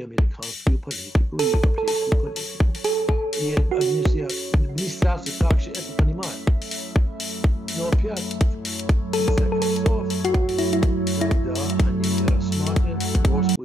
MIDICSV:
0, 0, Header, 1, 5, 480
1, 0, Start_track
1, 0, Key_signature, 3, "minor"
1, 0, Tempo, 483871
1, 182, Time_signature, 4, 2, 24, 8
1, 13449, End_track
2, 0, Start_track
2, 0, Title_t, "Analog synth pad"
2, 0, Program_c, 0, 89
2, 180, Note_on_c, 0, 54, 77
2, 594, Note_on_c, 0, 64, 75
2, 652, Note_on_c, 0, 73, 76
2, 834, Note_on_c, 0, 69, 71
2, 4493, Note_on_c, 0, 76, 80
2, 4516, Note_off_c, 0, 73, 0
2, 8331, Note_on_c, 0, 73, 79
2, 8356, Note_off_c, 0, 76, 0
2, 12171, Note_on_c, 0, 78, 78
2, 12195, Note_off_c, 0, 73, 0
2, 13449, Note_off_c, 0, 54, 0
2, 13449, Note_off_c, 0, 64, 0
2, 13449, Note_off_c, 0, 69, 0
2, 13449, Note_off_c, 0, 78, 0
2, 13449, End_track
3, 0, Start_track
3, 0, Title_t, "Ambient pad"
3, 0, Program_c, 1, 92
3, 180, Note_on_c, 1, 54, 78
3, 181, Note_on_c, 1, 66, 69
3, 181, Note_on_c, 1, 73, 83
3, 7850, Note_off_c, 1, 73, 0
3, 7861, Note_on_c, 1, 76, 86
3, 13449, Note_off_c, 1, 54, 0
3, 13449, Note_off_c, 1, 66, 0
3, 13449, Note_off_c, 1, 76, 0
3, 13449, End_track
4, 0, Start_track
4, 0, Title_t, "Synth pluck"
4, 0, Program_c, 2, 84
4, 1381, Note_on_c, 2, 69, 82
4, 1473, Note_off_c, 2, 69, 0
4, 1523, Note_on_c, 2, 69, 70
4, 1586, Note_off_c, 2, 69, 0
4, 1764, Note_on_c, 2, 69, 79
4, 1826, Note_off_c, 2, 69, 0
4, 1861, Note_on_c, 2, 69, 70
4, 1953, Note_off_c, 2, 69, 0
4, 2822, Note_on_c, 2, 69, 82
4, 3032, Note_off_c, 2, 69, 0
4, 3062, Note_on_c, 2, 69, 89
4, 3272, Note_off_c, 2, 69, 0
4, 3685, Note_on_c, 2, 66, 82
4, 4347, Note_off_c, 2, 66, 0
4, 9061, Note_on_c, 2, 69, 88
4, 9153, Note_off_c, 2, 69, 0
4, 9206, Note_on_c, 2, 69, 71
4, 9268, Note_off_c, 2, 69, 0
4, 9444, Note_on_c, 2, 69, 80
4, 9506, Note_off_c, 2, 69, 0
4, 9540, Note_on_c, 2, 69, 75
4, 9632, Note_off_c, 2, 69, 0
4, 10163, Note_on_c, 2, 66, 83
4, 10226, Note_off_c, 2, 66, 0
4, 10261, Note_on_c, 2, 66, 75
4, 10353, Note_off_c, 2, 66, 0
4, 10501, Note_on_c, 2, 64, 82
4, 10593, Note_off_c, 2, 64, 0
4, 10644, Note_on_c, 2, 64, 70
4, 10706, Note_off_c, 2, 64, 0
4, 11124, Note_on_c, 2, 64, 85
4, 11604, Note_off_c, 2, 64, 0
4, 13449, End_track
5, 0, Start_track
5, 0, Title_t, "Drums"
5, 181, Note_on_c, 9, 36, 104
5, 280, Note_off_c, 9, 36, 0
5, 422, Note_on_c, 9, 46, 92
5, 521, Note_off_c, 9, 46, 0
5, 661, Note_on_c, 9, 36, 97
5, 761, Note_off_c, 9, 36, 0
5, 902, Note_on_c, 9, 46, 95
5, 1001, Note_off_c, 9, 46, 0
5, 1142, Note_on_c, 9, 36, 104
5, 1241, Note_off_c, 9, 36, 0
5, 1382, Note_on_c, 9, 46, 95
5, 1481, Note_off_c, 9, 46, 0
5, 1525, Note_on_c, 9, 36, 53
5, 1622, Note_off_c, 9, 36, 0
5, 1622, Note_on_c, 9, 36, 109
5, 1721, Note_off_c, 9, 36, 0
5, 1862, Note_on_c, 9, 46, 92
5, 1961, Note_off_c, 9, 46, 0
5, 2102, Note_on_c, 9, 36, 107
5, 2201, Note_off_c, 9, 36, 0
5, 2342, Note_on_c, 9, 46, 99
5, 2441, Note_off_c, 9, 46, 0
5, 2582, Note_on_c, 9, 36, 100
5, 2681, Note_off_c, 9, 36, 0
5, 2725, Note_on_c, 9, 46, 57
5, 2821, Note_off_c, 9, 46, 0
5, 2821, Note_on_c, 9, 46, 96
5, 2921, Note_off_c, 9, 46, 0
5, 3062, Note_on_c, 9, 36, 108
5, 3161, Note_off_c, 9, 36, 0
5, 3302, Note_on_c, 9, 46, 100
5, 3401, Note_off_c, 9, 46, 0
5, 3542, Note_on_c, 9, 36, 117
5, 3641, Note_off_c, 9, 36, 0
5, 3781, Note_on_c, 9, 46, 96
5, 3880, Note_off_c, 9, 46, 0
5, 4022, Note_on_c, 9, 36, 113
5, 4121, Note_off_c, 9, 36, 0
5, 4261, Note_on_c, 9, 46, 100
5, 4360, Note_off_c, 9, 46, 0
5, 4502, Note_on_c, 9, 36, 105
5, 4601, Note_off_c, 9, 36, 0
5, 4741, Note_on_c, 9, 46, 100
5, 4840, Note_off_c, 9, 46, 0
5, 4982, Note_on_c, 9, 36, 107
5, 5081, Note_off_c, 9, 36, 0
5, 5221, Note_on_c, 9, 46, 102
5, 5320, Note_off_c, 9, 46, 0
5, 5365, Note_on_c, 9, 36, 57
5, 5462, Note_off_c, 9, 36, 0
5, 5462, Note_on_c, 9, 36, 116
5, 5561, Note_off_c, 9, 36, 0
5, 5701, Note_on_c, 9, 46, 97
5, 5800, Note_off_c, 9, 46, 0
5, 5941, Note_on_c, 9, 36, 111
5, 6040, Note_off_c, 9, 36, 0
5, 6180, Note_on_c, 9, 46, 98
5, 6279, Note_off_c, 9, 46, 0
5, 6422, Note_on_c, 9, 36, 99
5, 6521, Note_off_c, 9, 36, 0
5, 6564, Note_on_c, 9, 46, 56
5, 6660, Note_off_c, 9, 46, 0
5, 6660, Note_on_c, 9, 46, 96
5, 6759, Note_off_c, 9, 46, 0
5, 6902, Note_on_c, 9, 36, 112
5, 7001, Note_off_c, 9, 36, 0
5, 7142, Note_on_c, 9, 46, 100
5, 7241, Note_off_c, 9, 46, 0
5, 7382, Note_on_c, 9, 36, 117
5, 7481, Note_off_c, 9, 36, 0
5, 7622, Note_on_c, 9, 46, 92
5, 7721, Note_off_c, 9, 46, 0
5, 7862, Note_on_c, 9, 36, 105
5, 7862, Note_on_c, 9, 42, 57
5, 7961, Note_off_c, 9, 36, 0
5, 7961, Note_off_c, 9, 42, 0
5, 8101, Note_on_c, 9, 46, 96
5, 8200, Note_off_c, 9, 46, 0
5, 8244, Note_on_c, 9, 42, 45
5, 8340, Note_off_c, 9, 42, 0
5, 8340, Note_on_c, 9, 42, 55
5, 8342, Note_on_c, 9, 36, 99
5, 8440, Note_off_c, 9, 42, 0
5, 8441, Note_off_c, 9, 36, 0
5, 8581, Note_on_c, 9, 46, 97
5, 8680, Note_off_c, 9, 46, 0
5, 8724, Note_on_c, 9, 42, 45
5, 8821, Note_off_c, 9, 42, 0
5, 8821, Note_on_c, 9, 36, 107
5, 8821, Note_on_c, 9, 42, 55
5, 8920, Note_off_c, 9, 36, 0
5, 8920, Note_off_c, 9, 42, 0
5, 9061, Note_on_c, 9, 46, 95
5, 9160, Note_off_c, 9, 46, 0
5, 9204, Note_on_c, 9, 36, 52
5, 9205, Note_on_c, 9, 42, 46
5, 9301, Note_off_c, 9, 36, 0
5, 9301, Note_on_c, 9, 36, 112
5, 9302, Note_off_c, 9, 42, 0
5, 9302, Note_on_c, 9, 42, 60
5, 9400, Note_off_c, 9, 36, 0
5, 9401, Note_off_c, 9, 42, 0
5, 9541, Note_on_c, 9, 46, 96
5, 9640, Note_off_c, 9, 46, 0
5, 9685, Note_on_c, 9, 42, 44
5, 9781, Note_on_c, 9, 36, 102
5, 9782, Note_off_c, 9, 42, 0
5, 9782, Note_on_c, 9, 42, 58
5, 9880, Note_off_c, 9, 36, 0
5, 9881, Note_off_c, 9, 42, 0
5, 10022, Note_on_c, 9, 46, 93
5, 10121, Note_off_c, 9, 46, 0
5, 10164, Note_on_c, 9, 42, 50
5, 10261, Note_off_c, 9, 42, 0
5, 10261, Note_on_c, 9, 36, 97
5, 10261, Note_on_c, 9, 42, 57
5, 10360, Note_off_c, 9, 36, 0
5, 10360, Note_off_c, 9, 42, 0
5, 10404, Note_on_c, 9, 46, 54
5, 10500, Note_off_c, 9, 46, 0
5, 10500, Note_on_c, 9, 46, 89
5, 10599, Note_off_c, 9, 46, 0
5, 10644, Note_on_c, 9, 42, 48
5, 10741, Note_off_c, 9, 42, 0
5, 10741, Note_on_c, 9, 36, 101
5, 10741, Note_on_c, 9, 42, 59
5, 10840, Note_off_c, 9, 36, 0
5, 10840, Note_off_c, 9, 42, 0
5, 10981, Note_on_c, 9, 46, 93
5, 11080, Note_off_c, 9, 46, 0
5, 11124, Note_on_c, 9, 42, 47
5, 11221, Note_on_c, 9, 36, 105
5, 11222, Note_off_c, 9, 42, 0
5, 11222, Note_on_c, 9, 42, 60
5, 11320, Note_off_c, 9, 36, 0
5, 11321, Note_off_c, 9, 42, 0
5, 11462, Note_on_c, 9, 46, 91
5, 11561, Note_off_c, 9, 46, 0
5, 11605, Note_on_c, 9, 42, 50
5, 11701, Note_on_c, 9, 36, 97
5, 11702, Note_off_c, 9, 42, 0
5, 11702, Note_on_c, 9, 42, 64
5, 11800, Note_off_c, 9, 36, 0
5, 11801, Note_off_c, 9, 42, 0
5, 11941, Note_on_c, 9, 46, 93
5, 12040, Note_off_c, 9, 46, 0
5, 12085, Note_on_c, 9, 42, 50
5, 12181, Note_off_c, 9, 42, 0
5, 12181, Note_on_c, 9, 36, 97
5, 12181, Note_on_c, 9, 42, 57
5, 12280, Note_off_c, 9, 36, 0
5, 12281, Note_off_c, 9, 42, 0
5, 12421, Note_on_c, 9, 46, 89
5, 12520, Note_off_c, 9, 46, 0
5, 12564, Note_on_c, 9, 42, 48
5, 12661, Note_off_c, 9, 42, 0
5, 12661, Note_on_c, 9, 36, 105
5, 12661, Note_on_c, 9, 42, 62
5, 12760, Note_off_c, 9, 36, 0
5, 12760, Note_off_c, 9, 42, 0
5, 12901, Note_on_c, 9, 46, 94
5, 13000, Note_off_c, 9, 46, 0
5, 13044, Note_on_c, 9, 36, 51
5, 13044, Note_on_c, 9, 42, 49
5, 13141, Note_off_c, 9, 36, 0
5, 13141, Note_on_c, 9, 36, 106
5, 13142, Note_off_c, 9, 42, 0
5, 13142, Note_on_c, 9, 42, 64
5, 13240, Note_off_c, 9, 36, 0
5, 13241, Note_off_c, 9, 42, 0
5, 13382, Note_on_c, 9, 46, 91
5, 13449, Note_off_c, 9, 46, 0
5, 13449, End_track
0, 0, End_of_file